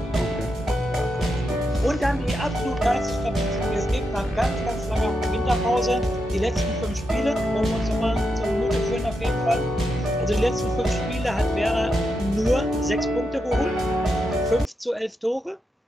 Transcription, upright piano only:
0.00 0.70 E3 medium
0.00 0.69 A3 soft
0.00 0.69 C#4 medium
0.00 0.70 G4 medium
0.00 0.16 A4 medium
0.00 0.69 B4 medium
0.00 0.14 E5 loud
0.00 0.67 F#5 loud
0.00 0.69 G5 loud
0.14 0.65 A4 medium
0.14 0.64 E5 medium
0.67 0.93 B4 medium
0.67 0.92 F#5 loud
0.94 1.45 A4 medium
0.94 1.44 F#5 loud
1.48 2.24 F#3 soft
1.48 2.25 B3 soft
1.48 2.25 D4 medium
1.48 2.52 F#4 medium
1.48 2.58 D5 medium
2.55 2.81 A4 medium
2.55 2.82 F#5 loud
2.81 3.60 G3 medium
2.81 3.60 B3 medium
2.81 3.61 D4 medium
2.81 3.33 G4 medium
2.81 3.37 E5 loud
3.34 3.61 G4 medium
3.34 3.60 D5 medium
3.61 3.86 G3 soft
3.61 3.86 B3 soft
3.61 3.86 D4 soft
3.61 4.39 A4 medium
3.61 4.44 F#5 loud
4.41 4.93 G4 medium
4.41 4.92 E5 medium
4.95 5.32 F#3 medium
4.95 5.32 A3 medium
4.95 5.32 D4 medium
4.95 5.22 A4 medium
4.95 5.20 F#5 loud
5.22 5.73 A4 medium
5.22 5.72 F#5 loud
5.75 6.53 F#4 medium
5.75 6.52 D5 medium
6.55 7.07 F#4 medium
6.55 7.06 D5 medium
7.09 7.89 E3 medium
7.09 7.89 A3 medium
7.09 7.89 C#4 medium
7.09 7.36 A4 medium
7.09 7.34 E5 medium
7.36 8.14 G4 medium
7.36 8.13 E5 medium
7.90 8.15 E3 soft
7.90 8.15 A3 soft
7.90 8.15 C#4 medium
8.16 8.43 A4 medium
8.16 8.41 F#5 loud
8.43 8.70 G4 medium
8.43 8.68 E5 medium
8.69 9.21 A4 medium
8.69 9.25 E5 medium
9.24 10.01 F#3 medium
9.24 10.01 B3 medium
9.24 10.02 D4 medium
9.24 9.50 B4 medium
9.24 9.49 F#5 loud
9.51 10.02 A4 medium
9.51 10.06 F#5 loud
10.04 10.82 F#4 medium
10.04 10.87 D5 medium
10.33 10.56 F#3 medium
10.33 10.57 B3 soft
10.33 10.57 D4 medium
10.84 11.36 B4 medium
10.84 11.40 E5 medium
11.37 12.72 F#3 medium
11.37 12.72 D4 medium
11.37 12.73 E4 medium
11.37 11.64 A4 medium
11.37 11.63 F#5 loud
11.64 11.91 A4 medium
11.64 11.90 F#5 medium
11.91 12.43 A4 medium
11.91 12.47 E5 medium
12.45 13.23 F#4 medium
12.45 13.22 D5 medium
12.73 12.97 F#3 soft
12.73 12.97 D4 soft
12.73 12.98 E4 medium
12.98 13.50 A4 medium
12.98 13.54 E5 medium
13.51 14.65 F#3 medium
13.51 14.65 A3 medium
13.51 14.65 D4 medium
13.51 13.78 A4 medium
13.51 13.76 F#5 loud
13.77 14.05 A4 medium
13.77 14.06 F#5 medium
14.04 14.32 A4 medium
14.04 14.33 E5 medium
14.31 14.65 F#4 medium
14.31 14.65 D5 loud

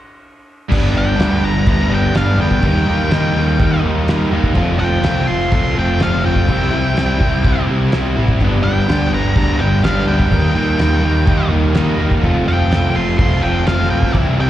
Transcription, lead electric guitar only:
0.98 1.43 G5 loud
1.45 1.67 A#5 medium
1.69 1.91 A#5 medium
1.94 2.16 G5 medium
2.17 2.39 F5 medium
2.41 3.80 G5 loud
4.80 5.26 G5 loud
5.27 5.51 C6 medium
5.53 5.75 C6 medium
5.79 6.00 G5 medium
6.03 6.25 F5 loud
6.26 7.65 G5 loud
8.64 9.10 G5 loud
9.14 9.36 A#5 medium
9.37 9.60 A#5 medium
9.59 9.83 G5 medium
9.84 10.07 F5 medium
10.08 11.48 G5 loud
12.48 12.94 G5 loud
12.96 13.17 C6 medium
13.18 13.42 C6 medium
13.43 13.66 G5 loud
13.67 13.90 F5 loud
13.90 14.14 G5 loud
14.41 14.50 G5 loud

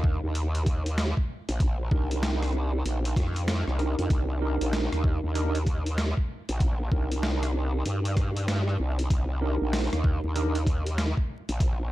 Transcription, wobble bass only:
0.00 0.21 D#2 medium
0.24 1.14 D#2 loud
1.49 1.90 A#1 loud
1.91 2.83 C2 loud
2.85 3.15 A#1 loud
3.16 3.64 F2 loud
3.68 3.96 C2 loud
3.99 4.09 F2 loud
4.10 4.58 C2 loud
4.61 4.89 A#1 loud
4.92 5.21 D#2 loud
5.24 6.14 D#2 loud
6.49 6.90 A#1 loud
6.92 7.84 C2 loud
7.86 8.77 G2 loud
8.80 9.09 C2 loud
9.10 9.58 C2 loud
9.62 9.90 A#1 medium
9.93 10.21 D#2 loud
10.24 11.15 D#2 loud
11.49 11.90 A#1 medium

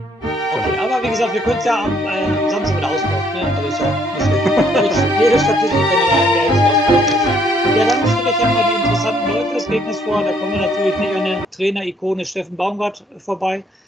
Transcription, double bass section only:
0.22 0.30 D#2 medium
0.64 0.72 D#2 medium
1.04 1.12 D#2 medium
1.45 1.53 D#2 medium
1.85 1.93 G1 medium
2.25 2.33 G1 medium
2.64 2.72 G1 medium
3.04 3.12 G1 medium
3.44 3.52 G1 medium
3.82 3.90 G1 medium
4.21 4.29 G1 medium
4.58 4.66 G1 medium
4.95 5.03 G1 medium
5.34 5.42 G1 medium
5.72 5.80 G1 medium
6.10 6.18 G1 medium
6.49 6.57 G#1 medium
6.88 6.96 G#1 medium
7.25 7.33 G#1 medium
7.65 7.73 G#1 medium
8.03 8.11 A1 medium
8.43 8.51 A1 medium
8.84 8.92 A#1 medium
9.25 9.33 A#1 medium
9.67 9.75 D#2 medium
10.10 10.18 D#2 medium
10.54 10.62 D#2 medium
10.95 11.03 D#2 medium
11.37 11.45 D#2 medium

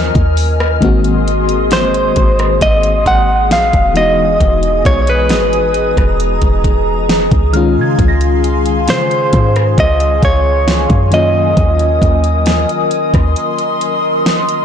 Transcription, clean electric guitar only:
1.73 2.62 C5 medium
2.62 3.07 D#5 loud
3.07 3.52 F#5 loud
3.52 3.97 F5 loud
3.97 4.86 D#5 loud
4.86 5.01 C#5 medium
5.02 5.08 C#5 medium
5.10 7.51 B4 medium
8.90 9.79 C5 medium
9.80 10.24 D#5 loud
10.25 11.13 C#5 loud
11.14 14.22 D#5 loud

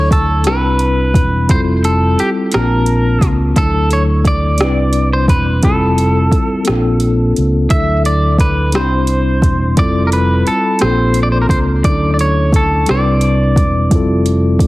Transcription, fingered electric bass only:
0.00 0.48 D2 medium
0.48 1.12 C2 medium
1.15 1.46 E1 medium
1.50 2.15 F1 medium
2.20 muted fingered electric bass stroke soft
2.55 3.19 A#1 medium
3.22 3.53 C#2 medium
3.57 4.62 D2 loud
4.62 5.26 C2 medium
5.29 5.60 E1 medium
5.64 6.28 F1 medium
6.32 muted fingered electric bass stroke soft
6.69 7.33 A#1 medium
7.38 7.68 C#2 medium
7.71 8.76 D2 medium
8.76 9.40 C2 medium
9.43 9.74 E1 medium
9.78 10.42 F1 medium
10.48 muted fingered electric bass stroke soft
10.82 11.46 A#1 medium
11.50 11.81 C#2 medium
11.85 12.84 D2 medium
12.90 13.53 C2 medium
13.57 13.88 E1 medium
13.92 14.56 F1 medium
14.60 muted fingered electric bass stroke soft

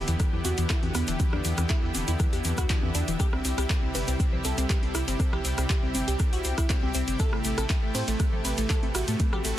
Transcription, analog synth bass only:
0.08 0.15 E2 medium
0.33 0.40 E2 medium
0.45 0.53 E2 loud
0.58 0.65 E2 medium
0.83 0.90 E2 medium
0.95 1.03 E2 loud
1.08 1.15 E1 medium
1.33 1.40 E2 medium
1.45 1.53 E2 loud
1.58 1.65 E2 medium
1.83 1.90 E2 medium
1.95 2.03 E1 loud
2.08 2.15 E2 medium
2.33 2.40 E2 medium
2.45 2.53 E2 loud
2.58 2.65 E2 medium
2.83 2.90 E2 medium
2.95 3.03 E2 loud
3.08 3.15 E1 medium
3.33 3.40 C2 medium
3.45 3.53 C2 loud
3.58 3.65 C2 medium
3.83 3.90 C2 medium
3.95 4.03 G1 loud
4.08 4.15 C2 medium
4.33 4.40 C2 medium
4.45 4.53 C2 loud
4.58 4.65 C2 medium
4.83 4.90 C2 medium
4.95 5.03 C2 loud
5.08 5.15 G1 medium
5.33 5.40 C2 medium
5.45 5.53 C2 loud
5.58 5.65 C2 medium
5.83 5.90 C2 medium
5.95 6.03 G1 loud
6.08 6.15 C2 medium
6.33 6.40 C2 medium
6.45 6.53 C2 loud
6.58 6.65 C2 medium
6.83 6.90 C2 medium
6.95 7.03 C2 loud
7.08 7.15 G1 medium
7.33 7.40 A1 medium
7.45 7.53 A1 loud
7.58 7.65 A1 medium
7.83 7.90 A1 medium
7.95 8.03 A2 loud
8.08 8.15 A1 medium
8.33 8.40 A1 medium
8.45 8.53 A1 loud
8.58 8.65 A1 medium
8.83 8.90 A1 medium
8.95 9.03 A1 loud
9.08 9.15 A2 medium
9.33 9.40 A1 medium
9.45 9.53 A1 loud

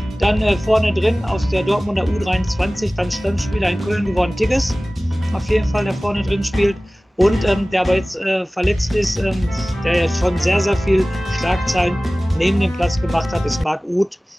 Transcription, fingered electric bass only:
0.23 0.70 A1 medium
0.76 1.12 E2 medium
1.16 1.27 A2 medium
1.28 1.51 C2 medium
1.55 1.78 C3 medium
1.95 2.18 E2 medium
2.33 2.57 A1 medium
2.85 3.09 A1 medium
3.25 3.36 E2 medium
3.38 3.51 C2 medium
3.64 4.00 G2 medium
4.06 4.29 B1 medium
4.44 4.90 A1 medium
4.96 5.33 E2 medium
5.38 5.48 B1 medium
5.49 5.72 C2 medium
5.74 5.98 C3 medium
6.17 6.40 C2 medium
6.54 6.65 A1 medium
7.21 7.29 A1 medium
7.33 7.43 A1 medium
7.47 7.55 A1 medium
7.85 7.96 C2 medium
8.63 9.10 A1 medium
9.15 9.52 A1 medium
9.56 9.67 A1 loud
9.68 9.92 C2 loud
9.94 10.18 E2 medium
10.35 10.59 E2 medium
10.73 11.20 A1 medium
11.26 11.63 A1 medium
11.67 11.77 A1 medium
11.78 12.01 C2 loud
12.04 12.27 E2 medium
12.45 12.68 E2 medium
12.83 13.30 A1 medium
13.35 13.64 A1 medium

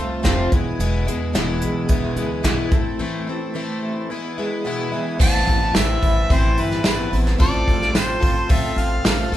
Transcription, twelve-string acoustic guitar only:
0.00 0.23 F3 medium
0.00 0.22 A3 soft
0.00 0.22 C4 medium
0.00 0.23 F4 medium
0.23 0.51 F2 medium
0.23 0.51 C3 medium
0.23 0.52 F3 medium
0.23 0.51 A3 medium
0.23 0.52 C4 medium
0.23 0.52 F4 medium
0.53 0.79 E3 soft
0.53 0.79 G#3 medium
0.53 0.80 B3 medium
0.53 0.79 E4 medium
0.80 1.07 E2 medium
0.80 1.07 B2 medium
0.80 1.07 E3 medium
0.80 1.07 G#3 medium
0.80 1.07 B3 loud
0.80 1.06 E4 medium
1.07 1.34 E3 soft
1.07 1.34 G#3 medium
1.07 1.34 B3 medium
1.07 1.34 E4 medium
1.33 1.89 E2 medium
1.33 1.89 B2 medium
1.33 1.89 E3 medium
1.33 1.89 G#3 medium
1.33 1.89 B3 medium
1.33 1.91 E4 medium
1.89 2.17 E3 medium
1.89 2.17 G#3 medium
1.89 2.16 B3 medium
1.89 2.15 E4 medium
2.17 2.43 E3 soft
2.17 2.43 G#3 soft
2.17 2.44 B3 medium
2.17 2.44 E4 medium
2.43 2.72 E2 medium
2.43 2.72 B2 medium
2.43 2.72 E3 medium
2.43 2.72 G#3 medium
2.43 2.73 B3 medium
2.43 2.72 E4 loud
2.73 2.99 A3 soft
2.73 2.99 C4 medium
2.73 2.99 E4 medium
2.99 3.27 A2 medium
2.99 3.27 E3 medium
2.99 3.28 A3 medium
2.99 3.28 C4 medium
2.99 3.26 E4 medium
3.27 3.54 A3 medium
3.27 3.54 C4 medium
3.27 3.55 E4 medium
3.54 4.10 A2 medium
3.54 4.09 E3 medium
3.54 4.10 A3 medium
3.54 4.11 C4 medium
3.54 4.11 E4 medium
4.10 4.38 E3 medium
4.10 4.38 G#3 medium
4.10 4.38 B3 medium
4.10 4.37 E4 medium
4.38 4.65 E3 medium
4.38 4.65 G#3 medium
4.38 4.65 B3 medium
4.38 4.65 E4 medium
4.65 4.93 E2 medium
4.65 4.93 B2 medium
4.65 4.93 E3 medium
4.65 4.92 G#3 medium
4.65 4.92 B3 medium
4.65 4.91 E4 medium
4.92 5.18 E3 soft
4.92 5.19 G#3 soft
4.92 5.19 B3 medium
4.92 5.19 E4 medium
5.19 5.75 A2 medium
5.19 5.75 E3 medium
5.19 5.75 B3 medium
5.19 5.75 C4 medium
5.19 5.76 E4 loud
5.76 6.29 E3 medium
5.76 6.31 C4 medium
5.76 6.30 E4 medium
6.30 6.86 A2 medium
6.30 6.81 E3 medium
6.30 6.83 C4 medium
6.30 6.84 E4 medium
6.83 7.12 E3 medium
6.83 7.11 B3 medium
6.83 7.12 C4 medium
6.83 7.09 E4 medium
7.11 7.39 B3 soft
7.11 7.38 C4 soft
7.11 7.39 E4 medium
7.38 7.94 A2 medium
7.38 7.93 F3 medium
7.38 7.92 C4 medium
7.38 7.94 F4 medium
7.38 7.94 A4 loud
7.93 8.22 F3 soft
7.93 8.21 C4 medium
7.93 8.20 F4 medium
7.93 8.19 A4 medium
8.20 8.49 C4 soft
8.20 8.49 F4 soft
8.20 8.49 A4 soft
8.49 9.05 A2 medium
8.49 9.04 F3 medium
8.49 9.03 C4 medium
8.49 9.05 F4 medium
8.49 9.05 A4 medium
9.04 9.33 F3 medium
9.04 9.32 C4 medium
9.04 9.32 F4 medium
9.04 9.31 A4 medium
9.32 9.36 A4 medium

